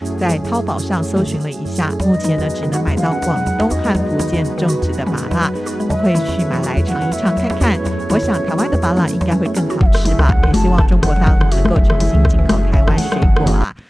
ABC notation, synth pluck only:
X:1
M:4/4
L:1/16
Q:"Swing 16ths" 1/4=123
K:F#dor
V:1 name="Synth pluck"
z16 | F, z D z2 D, F z2 C z F, F, z F G, | F, z D z2 D, F z2 C z F, F, z F G, | F, z E z2 E, F z2 C z F, F, z F A, |
F, z E z2 E, F z2 C z F, C A, C F | F, z E z2 E, F z2 C z F, F, z F A, | F, z E z2 E, F z2 C z F, F, z F A, |]